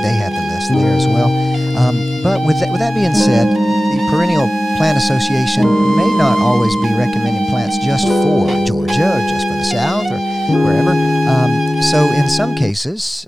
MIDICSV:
0, 0, Header, 1, 3, 480
1, 0, Start_track
1, 0, Key_signature, -4, "major"
1, 0, Tempo, 816327
1, 416, Time_signature, 6, 3, 24, 8
1, 7469, End_track
2, 0, Start_track
2, 0, Title_t, "Violin"
2, 0, Program_c, 0, 40
2, 0, Note_on_c, 0, 80, 91
2, 185, Note_off_c, 0, 80, 0
2, 194, Note_on_c, 0, 80, 74
2, 433, Note_on_c, 0, 79, 86
2, 442, Note_off_c, 0, 80, 0
2, 903, Note_on_c, 0, 77, 74
2, 912, Note_off_c, 0, 79, 0
2, 1385, Note_on_c, 0, 79, 73
2, 1394, Note_off_c, 0, 77, 0
2, 1616, Note_on_c, 0, 80, 76
2, 1624, Note_off_c, 0, 79, 0
2, 2093, Note_on_c, 0, 82, 81
2, 2102, Note_off_c, 0, 80, 0
2, 2333, Note_off_c, 0, 82, 0
2, 2336, Note_on_c, 0, 82, 88
2, 2582, Note_on_c, 0, 80, 96
2, 2591, Note_off_c, 0, 82, 0
2, 3305, Note_on_c, 0, 84, 107
2, 3314, Note_off_c, 0, 80, 0
2, 4021, Note_on_c, 0, 80, 85
2, 4030, Note_off_c, 0, 84, 0
2, 4267, Note_on_c, 0, 79, 91
2, 4276, Note_off_c, 0, 80, 0
2, 4502, Note_off_c, 0, 79, 0
2, 4507, Note_on_c, 0, 79, 88
2, 4958, Note_off_c, 0, 79, 0
2, 4979, Note_on_c, 0, 79, 83
2, 5086, Note_off_c, 0, 79, 0
2, 5220, Note_on_c, 0, 80, 90
2, 5709, Note_on_c, 0, 77, 82
2, 5718, Note_off_c, 0, 80, 0
2, 5909, Note_on_c, 0, 78, 54
2, 5918, Note_off_c, 0, 77, 0
2, 5945, Note_on_c, 0, 79, 78
2, 5954, Note_off_c, 0, 78, 0
2, 6189, Note_on_c, 0, 80, 88
2, 6198, Note_off_c, 0, 79, 0
2, 6903, Note_off_c, 0, 80, 0
2, 6911, Note_on_c, 0, 80, 92
2, 7360, Note_off_c, 0, 80, 0
2, 7469, End_track
3, 0, Start_track
3, 0, Title_t, "Tine electric piano"
3, 0, Program_c, 1, 4
3, 0, Control_c, 1, 64, 127
3, 0, Note_on_c, 1, 55, 58
3, 0, Note_on_c, 1, 65, 50
3, 0, Note_on_c, 1, 68, 56
3, 0, Note_on_c, 1, 71, 63
3, 389, Note_off_c, 1, 55, 0
3, 396, Note_off_c, 1, 65, 0
3, 403, Note_off_c, 1, 68, 0
3, 408, Note_on_c, 1, 48, 60
3, 410, Note_off_c, 1, 71, 0
3, 418, Note_on_c, 1, 60, 50
3, 425, Control_c, 1, 64, 0
3, 432, Note_on_c, 1, 63, 53
3, 446, Note_on_c, 1, 68, 50
3, 470, Note_off_c, 1, 68, 0
3, 486, Note_on_c, 1, 70, 56
3, 534, Control_c, 1, 64, 127
3, 1829, Note_off_c, 1, 48, 0
3, 1834, Note_off_c, 1, 60, 0
3, 1841, Note_off_c, 1, 63, 0
3, 1845, Note_on_c, 1, 56, 60
3, 1859, Note_on_c, 1, 63, 55
3, 1863, Control_c, 1, 64, 0
3, 1868, Note_off_c, 1, 70, 0
3, 1870, Note_on_c, 1, 55, 51
3, 1884, Note_on_c, 1, 72, 64
3, 1960, Control_c, 1, 64, 127
3, 3267, Note_off_c, 1, 56, 0
3, 3274, Note_off_c, 1, 63, 0
3, 3279, Note_on_c, 1, 56, 55
3, 3280, Note_off_c, 1, 55, 0
3, 3287, Note_off_c, 1, 72, 0
3, 3291, Note_on_c, 1, 63, 53
3, 3307, Note_on_c, 1, 55, 52
3, 3319, Note_on_c, 1, 70, 59
3, 4704, Note_off_c, 1, 56, 0
3, 4710, Note_off_c, 1, 63, 0
3, 4716, Note_off_c, 1, 55, 0
3, 4723, Note_on_c, 1, 55, 58
3, 4724, Note_off_c, 1, 70, 0
3, 4737, Note_on_c, 1, 65, 52
3, 4744, Control_c, 1, 64, 0
3, 4751, Note_on_c, 1, 68, 53
3, 4764, Note_on_c, 1, 71, 65
3, 4854, Control_c, 1, 64, 127
3, 6146, Note_off_c, 1, 55, 0
3, 6153, Note_off_c, 1, 65, 0
3, 6160, Note_off_c, 1, 68, 0
3, 6165, Note_on_c, 1, 51, 61
3, 6167, Note_off_c, 1, 71, 0
3, 6178, Note_on_c, 1, 61, 52
3, 6184, Control_c, 1, 64, 0
3, 6195, Note_on_c, 1, 65, 53
3, 6205, Note_on_c, 1, 68, 63
3, 6283, Control_c, 1, 64, 127
3, 7469, Note_off_c, 1, 51, 0
3, 7469, Note_off_c, 1, 61, 0
3, 7469, Note_off_c, 1, 65, 0
3, 7469, Note_off_c, 1, 68, 0
3, 7469, End_track
0, 0, End_of_file